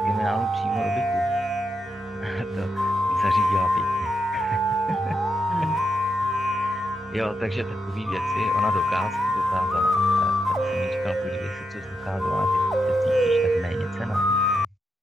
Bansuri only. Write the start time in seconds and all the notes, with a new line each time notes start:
Already playing: A5
0.16 G#5
0.31 G5
0.76 F5
2.77 C6
4.06 A#5
4.40 A5
4.89 A5
4.94 G5
5.14 A#5
5.78 C6
8.06 D6
8.13 C6
9.02 A#5
9.12 C6
9.71 D#6
9.93 D6
10.45 C6
10.57 C5
12.20 C6
12.72 C5
13.26 A#4
14.14 D#6
14.55 D6